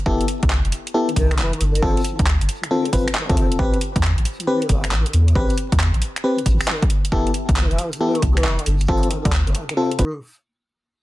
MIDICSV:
0, 0, Header, 1, 4, 480
1, 0, Start_track
1, 0, Key_signature, 0, "minor"
1, 0, Tempo, 441176
1, 67, Time_signature, 4, 2, 24, 8
1, 10934, End_track
2, 0, Start_track
2, 0, Title_t, "FM electric piano"
2, 0, Program_c, 0, 5
2, 66, Note_on_c, 0, 59, 95
2, 66, Note_on_c, 0, 64, 88
2, 66, Note_on_c, 0, 67, 85
2, 66, Note_on_c, 0, 69, 101
2, 268, Note_off_c, 0, 59, 0
2, 268, Note_off_c, 0, 64, 0
2, 268, Note_off_c, 0, 69, 0
2, 269, Note_off_c, 0, 67, 0
2, 1025, Note_on_c, 0, 59, 78
2, 1025, Note_on_c, 0, 67, 70
2, 1026, Note_on_c, 0, 64, 74
2, 1026, Note_on_c, 0, 69, 87
2, 1178, Note_off_c, 0, 59, 0
2, 1178, Note_off_c, 0, 64, 0
2, 1178, Note_off_c, 0, 67, 0
2, 1179, Note_off_c, 0, 69, 0
2, 1985, Note_on_c, 0, 69, 109
2, 1986, Note_on_c, 0, 60, 94
2, 1986, Note_on_c, 0, 65, 89
2, 2188, Note_off_c, 0, 60, 0
2, 2188, Note_off_c, 0, 69, 0
2, 2189, Note_off_c, 0, 65, 0
2, 2946, Note_on_c, 0, 60, 79
2, 2946, Note_on_c, 0, 65, 69
2, 2946, Note_on_c, 0, 69, 84
2, 3098, Note_off_c, 0, 60, 0
2, 3098, Note_off_c, 0, 69, 0
2, 3099, Note_off_c, 0, 65, 0
2, 3185, Note_on_c, 0, 60, 81
2, 3185, Note_on_c, 0, 65, 68
2, 3185, Note_on_c, 0, 71, 91
2, 3338, Note_off_c, 0, 60, 0
2, 3338, Note_off_c, 0, 65, 0
2, 3338, Note_off_c, 0, 71, 0
2, 3584, Note_on_c, 0, 60, 79
2, 3584, Note_on_c, 0, 65, 69
2, 3584, Note_on_c, 0, 69, 87
2, 3887, Note_off_c, 0, 60, 0
2, 3887, Note_off_c, 0, 65, 0
2, 3887, Note_off_c, 0, 69, 0
2, 3906, Note_on_c, 0, 60, 93
2, 3906, Note_on_c, 0, 67, 91
2, 3906, Note_on_c, 0, 71, 103
2, 4108, Note_off_c, 0, 60, 0
2, 4108, Note_off_c, 0, 67, 0
2, 4109, Note_off_c, 0, 71, 0
2, 4866, Note_on_c, 0, 60, 76
2, 4866, Note_on_c, 0, 67, 71
2, 4866, Note_on_c, 0, 71, 88
2, 5018, Note_off_c, 0, 71, 0
2, 5019, Note_off_c, 0, 60, 0
2, 5019, Note_off_c, 0, 67, 0
2, 5826, Note_on_c, 0, 60, 92
2, 5826, Note_on_c, 0, 67, 83
2, 5827, Note_on_c, 0, 71, 108
2, 6028, Note_off_c, 0, 60, 0
2, 6029, Note_off_c, 0, 67, 0
2, 6029, Note_off_c, 0, 71, 0
2, 6787, Note_on_c, 0, 60, 77
2, 6787, Note_on_c, 0, 67, 71
2, 6787, Note_on_c, 0, 71, 83
2, 6939, Note_off_c, 0, 60, 0
2, 6939, Note_off_c, 0, 67, 0
2, 6939, Note_off_c, 0, 71, 0
2, 7748, Note_on_c, 0, 67, 85
2, 7748, Note_on_c, 0, 69, 103
2, 7749, Note_on_c, 0, 59, 95
2, 7749, Note_on_c, 0, 64, 90
2, 7950, Note_off_c, 0, 59, 0
2, 7950, Note_off_c, 0, 64, 0
2, 7950, Note_off_c, 0, 67, 0
2, 7950, Note_off_c, 0, 69, 0
2, 8709, Note_on_c, 0, 59, 81
2, 8709, Note_on_c, 0, 64, 72
2, 8709, Note_on_c, 0, 67, 72
2, 8709, Note_on_c, 0, 69, 84
2, 8860, Note_off_c, 0, 59, 0
2, 8860, Note_off_c, 0, 64, 0
2, 8860, Note_off_c, 0, 67, 0
2, 8860, Note_off_c, 0, 69, 0
2, 9668, Note_on_c, 0, 65, 91
2, 9669, Note_on_c, 0, 60, 94
2, 9669, Note_on_c, 0, 69, 107
2, 9869, Note_off_c, 0, 65, 0
2, 9870, Note_off_c, 0, 60, 0
2, 9870, Note_off_c, 0, 69, 0
2, 10629, Note_on_c, 0, 60, 77
2, 10629, Note_on_c, 0, 65, 75
2, 10629, Note_on_c, 0, 69, 86
2, 10780, Note_off_c, 0, 60, 0
2, 10780, Note_off_c, 0, 65, 0
2, 10780, Note_off_c, 0, 69, 0
2, 10868, Note_on_c, 0, 60, 81
2, 10868, Note_on_c, 0, 65, 73
2, 10869, Note_on_c, 0, 71, 85
2, 10934, Note_off_c, 0, 60, 0
2, 10934, Note_off_c, 0, 65, 0
2, 10934, Note_off_c, 0, 71, 0
2, 10934, End_track
3, 0, Start_track
3, 0, Title_t, "Sub bass"
3, 0, Program_c, 1, 38
3, 65, Note_on_c, 1, 29, 98
3, 203, Note_off_c, 1, 29, 0
3, 464, Note_on_c, 1, 36, 94
3, 661, Note_off_c, 1, 36, 0
3, 707, Note_on_c, 1, 29, 78
3, 776, Note_off_c, 1, 29, 0
3, 1266, Note_on_c, 1, 36, 105
3, 1508, Note_on_c, 1, 29, 76
3, 1525, Note_off_c, 1, 36, 0
3, 1645, Note_off_c, 1, 29, 0
3, 1746, Note_on_c, 1, 31, 84
3, 1964, Note_off_c, 1, 31, 0
3, 1986, Note_on_c, 1, 31, 94
3, 2123, Note_off_c, 1, 31, 0
3, 2386, Note_on_c, 1, 38, 92
3, 2582, Note_off_c, 1, 38, 0
3, 2625, Note_on_c, 1, 31, 79
3, 2695, Note_off_c, 1, 31, 0
3, 3187, Note_on_c, 1, 31, 96
3, 3324, Note_off_c, 1, 31, 0
3, 3586, Note_on_c, 1, 38, 81
3, 3665, Note_on_c, 1, 29, 93
3, 3681, Note_off_c, 1, 38, 0
3, 3884, Note_off_c, 1, 29, 0
3, 3906, Note_on_c, 1, 33, 96
3, 4044, Note_off_c, 1, 33, 0
3, 4305, Note_on_c, 1, 40, 90
3, 4501, Note_off_c, 1, 40, 0
3, 4542, Note_on_c, 1, 33, 78
3, 4614, Note_off_c, 1, 33, 0
3, 5105, Note_on_c, 1, 31, 110
3, 5347, Note_on_c, 1, 33, 83
3, 5363, Note_off_c, 1, 31, 0
3, 5484, Note_off_c, 1, 33, 0
3, 5587, Note_on_c, 1, 40, 87
3, 5804, Note_off_c, 1, 40, 0
3, 5826, Note_on_c, 1, 33, 100
3, 5963, Note_off_c, 1, 33, 0
3, 6225, Note_on_c, 1, 40, 92
3, 6421, Note_off_c, 1, 40, 0
3, 6465, Note_on_c, 1, 33, 74
3, 6535, Note_off_c, 1, 33, 0
3, 7027, Note_on_c, 1, 33, 98
3, 7164, Note_off_c, 1, 33, 0
3, 7747, Note_on_c, 1, 29, 94
3, 7884, Note_off_c, 1, 29, 0
3, 8145, Note_on_c, 1, 36, 91
3, 8341, Note_off_c, 1, 36, 0
3, 8387, Note_on_c, 1, 29, 83
3, 8456, Note_off_c, 1, 29, 0
3, 8948, Note_on_c, 1, 36, 99
3, 9190, Note_on_c, 1, 29, 80
3, 9206, Note_off_c, 1, 36, 0
3, 9325, Note_off_c, 1, 29, 0
3, 9429, Note_on_c, 1, 31, 85
3, 9645, Note_off_c, 1, 31, 0
3, 9667, Note_on_c, 1, 31, 100
3, 9804, Note_off_c, 1, 31, 0
3, 10065, Note_on_c, 1, 38, 93
3, 10261, Note_off_c, 1, 38, 0
3, 10307, Note_on_c, 1, 31, 77
3, 10376, Note_off_c, 1, 31, 0
3, 10867, Note_on_c, 1, 31, 94
3, 10934, Note_off_c, 1, 31, 0
3, 10934, End_track
4, 0, Start_track
4, 0, Title_t, "Drums"
4, 66, Note_on_c, 9, 36, 108
4, 175, Note_off_c, 9, 36, 0
4, 224, Note_on_c, 9, 42, 55
4, 306, Note_on_c, 9, 46, 105
4, 333, Note_off_c, 9, 42, 0
4, 414, Note_off_c, 9, 46, 0
4, 464, Note_on_c, 9, 42, 70
4, 465, Note_on_c, 9, 36, 94
4, 545, Note_on_c, 9, 39, 106
4, 573, Note_off_c, 9, 42, 0
4, 574, Note_off_c, 9, 36, 0
4, 654, Note_off_c, 9, 39, 0
4, 705, Note_on_c, 9, 42, 37
4, 785, Note_on_c, 9, 46, 109
4, 814, Note_off_c, 9, 42, 0
4, 894, Note_off_c, 9, 46, 0
4, 945, Note_on_c, 9, 42, 65
4, 1054, Note_off_c, 9, 42, 0
4, 1185, Note_on_c, 9, 42, 38
4, 1266, Note_on_c, 9, 36, 58
4, 1267, Note_on_c, 9, 46, 105
4, 1294, Note_off_c, 9, 42, 0
4, 1375, Note_off_c, 9, 36, 0
4, 1376, Note_off_c, 9, 46, 0
4, 1427, Note_on_c, 9, 26, 68
4, 1427, Note_on_c, 9, 46, 62
4, 1508, Note_on_c, 9, 39, 103
4, 1536, Note_off_c, 9, 26, 0
4, 1536, Note_off_c, 9, 46, 0
4, 1617, Note_off_c, 9, 39, 0
4, 1669, Note_on_c, 9, 42, 53
4, 1749, Note_on_c, 9, 46, 106
4, 1777, Note_off_c, 9, 42, 0
4, 1857, Note_off_c, 9, 46, 0
4, 1908, Note_on_c, 9, 42, 69
4, 1986, Note_on_c, 9, 36, 114
4, 2017, Note_off_c, 9, 42, 0
4, 2095, Note_off_c, 9, 36, 0
4, 2146, Note_on_c, 9, 42, 56
4, 2224, Note_on_c, 9, 46, 111
4, 2255, Note_off_c, 9, 42, 0
4, 2333, Note_off_c, 9, 46, 0
4, 2384, Note_on_c, 9, 42, 68
4, 2386, Note_on_c, 9, 36, 102
4, 2464, Note_on_c, 9, 39, 104
4, 2493, Note_off_c, 9, 42, 0
4, 2494, Note_off_c, 9, 36, 0
4, 2573, Note_off_c, 9, 39, 0
4, 2625, Note_on_c, 9, 46, 65
4, 2705, Note_off_c, 9, 46, 0
4, 2705, Note_on_c, 9, 46, 115
4, 2814, Note_off_c, 9, 46, 0
4, 2866, Note_on_c, 9, 26, 52
4, 2866, Note_on_c, 9, 42, 69
4, 2975, Note_off_c, 9, 26, 0
4, 2975, Note_off_c, 9, 42, 0
4, 3106, Note_on_c, 9, 42, 36
4, 3187, Note_on_c, 9, 36, 57
4, 3187, Note_on_c, 9, 46, 105
4, 3214, Note_off_c, 9, 42, 0
4, 3295, Note_off_c, 9, 36, 0
4, 3296, Note_off_c, 9, 46, 0
4, 3347, Note_on_c, 9, 26, 67
4, 3347, Note_on_c, 9, 42, 72
4, 3426, Note_on_c, 9, 39, 106
4, 3456, Note_off_c, 9, 26, 0
4, 3456, Note_off_c, 9, 42, 0
4, 3535, Note_off_c, 9, 39, 0
4, 3586, Note_on_c, 9, 36, 101
4, 3587, Note_on_c, 9, 42, 50
4, 3668, Note_on_c, 9, 46, 107
4, 3695, Note_off_c, 9, 36, 0
4, 3696, Note_off_c, 9, 42, 0
4, 3777, Note_off_c, 9, 46, 0
4, 3827, Note_on_c, 9, 42, 69
4, 3907, Note_on_c, 9, 36, 119
4, 3935, Note_off_c, 9, 42, 0
4, 4015, Note_off_c, 9, 36, 0
4, 4065, Note_on_c, 9, 42, 53
4, 4147, Note_on_c, 9, 46, 116
4, 4174, Note_off_c, 9, 42, 0
4, 4256, Note_off_c, 9, 46, 0
4, 4306, Note_on_c, 9, 36, 97
4, 4307, Note_on_c, 9, 42, 65
4, 4387, Note_on_c, 9, 39, 111
4, 4414, Note_off_c, 9, 36, 0
4, 4416, Note_off_c, 9, 42, 0
4, 4496, Note_off_c, 9, 39, 0
4, 4547, Note_on_c, 9, 42, 35
4, 4627, Note_on_c, 9, 46, 109
4, 4656, Note_off_c, 9, 42, 0
4, 4735, Note_off_c, 9, 46, 0
4, 4786, Note_on_c, 9, 42, 66
4, 4895, Note_off_c, 9, 42, 0
4, 5026, Note_on_c, 9, 42, 35
4, 5105, Note_on_c, 9, 46, 108
4, 5106, Note_on_c, 9, 36, 64
4, 5135, Note_off_c, 9, 42, 0
4, 5214, Note_off_c, 9, 46, 0
4, 5215, Note_off_c, 9, 36, 0
4, 5264, Note_on_c, 9, 26, 72
4, 5264, Note_on_c, 9, 46, 64
4, 5346, Note_on_c, 9, 39, 104
4, 5373, Note_off_c, 9, 26, 0
4, 5373, Note_off_c, 9, 46, 0
4, 5455, Note_off_c, 9, 39, 0
4, 5506, Note_on_c, 9, 42, 50
4, 5587, Note_on_c, 9, 46, 101
4, 5615, Note_off_c, 9, 42, 0
4, 5696, Note_off_c, 9, 46, 0
4, 5745, Note_on_c, 9, 42, 62
4, 5826, Note_on_c, 9, 36, 113
4, 5854, Note_off_c, 9, 42, 0
4, 5935, Note_off_c, 9, 36, 0
4, 5985, Note_on_c, 9, 42, 52
4, 6066, Note_on_c, 9, 46, 107
4, 6093, Note_off_c, 9, 42, 0
4, 6175, Note_off_c, 9, 46, 0
4, 6225, Note_on_c, 9, 42, 66
4, 6226, Note_on_c, 9, 36, 100
4, 6307, Note_on_c, 9, 39, 118
4, 6334, Note_off_c, 9, 36, 0
4, 6334, Note_off_c, 9, 42, 0
4, 6416, Note_off_c, 9, 39, 0
4, 6464, Note_on_c, 9, 42, 35
4, 6545, Note_on_c, 9, 46, 105
4, 6573, Note_off_c, 9, 42, 0
4, 6654, Note_off_c, 9, 46, 0
4, 6705, Note_on_c, 9, 26, 51
4, 6705, Note_on_c, 9, 42, 65
4, 6814, Note_off_c, 9, 26, 0
4, 6814, Note_off_c, 9, 42, 0
4, 6946, Note_on_c, 9, 42, 36
4, 7027, Note_on_c, 9, 36, 64
4, 7028, Note_on_c, 9, 46, 109
4, 7055, Note_off_c, 9, 42, 0
4, 7136, Note_off_c, 9, 36, 0
4, 7136, Note_off_c, 9, 46, 0
4, 7188, Note_on_c, 9, 26, 72
4, 7188, Note_on_c, 9, 42, 62
4, 7267, Note_on_c, 9, 39, 112
4, 7296, Note_off_c, 9, 26, 0
4, 7296, Note_off_c, 9, 42, 0
4, 7376, Note_off_c, 9, 39, 0
4, 7426, Note_on_c, 9, 36, 106
4, 7428, Note_on_c, 9, 42, 50
4, 7508, Note_on_c, 9, 46, 104
4, 7535, Note_off_c, 9, 36, 0
4, 7537, Note_off_c, 9, 42, 0
4, 7616, Note_off_c, 9, 46, 0
4, 7668, Note_on_c, 9, 42, 66
4, 7747, Note_on_c, 9, 36, 123
4, 7777, Note_off_c, 9, 42, 0
4, 7856, Note_off_c, 9, 36, 0
4, 7907, Note_on_c, 9, 42, 50
4, 7988, Note_on_c, 9, 46, 104
4, 8016, Note_off_c, 9, 42, 0
4, 8096, Note_off_c, 9, 46, 0
4, 8146, Note_on_c, 9, 36, 107
4, 8148, Note_on_c, 9, 42, 64
4, 8227, Note_on_c, 9, 39, 121
4, 8255, Note_off_c, 9, 36, 0
4, 8257, Note_off_c, 9, 42, 0
4, 8336, Note_off_c, 9, 39, 0
4, 8388, Note_on_c, 9, 42, 33
4, 8469, Note_on_c, 9, 46, 99
4, 8497, Note_off_c, 9, 42, 0
4, 8578, Note_off_c, 9, 46, 0
4, 8627, Note_on_c, 9, 42, 63
4, 8736, Note_off_c, 9, 42, 0
4, 8867, Note_on_c, 9, 42, 35
4, 8948, Note_on_c, 9, 36, 63
4, 8948, Note_on_c, 9, 46, 103
4, 8976, Note_off_c, 9, 42, 0
4, 9057, Note_off_c, 9, 36, 0
4, 9057, Note_off_c, 9, 46, 0
4, 9106, Note_on_c, 9, 26, 69
4, 9106, Note_on_c, 9, 46, 60
4, 9187, Note_on_c, 9, 39, 112
4, 9215, Note_off_c, 9, 26, 0
4, 9215, Note_off_c, 9, 46, 0
4, 9295, Note_off_c, 9, 39, 0
4, 9345, Note_on_c, 9, 42, 49
4, 9425, Note_on_c, 9, 46, 103
4, 9454, Note_off_c, 9, 42, 0
4, 9534, Note_off_c, 9, 46, 0
4, 9586, Note_on_c, 9, 42, 60
4, 9667, Note_on_c, 9, 36, 117
4, 9695, Note_off_c, 9, 42, 0
4, 9776, Note_off_c, 9, 36, 0
4, 9825, Note_on_c, 9, 42, 52
4, 9907, Note_on_c, 9, 46, 102
4, 9934, Note_off_c, 9, 42, 0
4, 10016, Note_off_c, 9, 46, 0
4, 10066, Note_on_c, 9, 36, 110
4, 10066, Note_on_c, 9, 42, 66
4, 10145, Note_on_c, 9, 39, 117
4, 10175, Note_off_c, 9, 36, 0
4, 10175, Note_off_c, 9, 42, 0
4, 10254, Note_off_c, 9, 39, 0
4, 10306, Note_on_c, 9, 42, 35
4, 10385, Note_on_c, 9, 46, 100
4, 10414, Note_off_c, 9, 42, 0
4, 10494, Note_off_c, 9, 46, 0
4, 10544, Note_on_c, 9, 26, 49
4, 10544, Note_on_c, 9, 42, 63
4, 10653, Note_off_c, 9, 26, 0
4, 10653, Note_off_c, 9, 42, 0
4, 10787, Note_on_c, 9, 42, 35
4, 10866, Note_on_c, 9, 46, 96
4, 10867, Note_on_c, 9, 36, 63
4, 10895, Note_off_c, 9, 42, 0
4, 10934, Note_off_c, 9, 36, 0
4, 10934, Note_off_c, 9, 46, 0
4, 10934, End_track
0, 0, End_of_file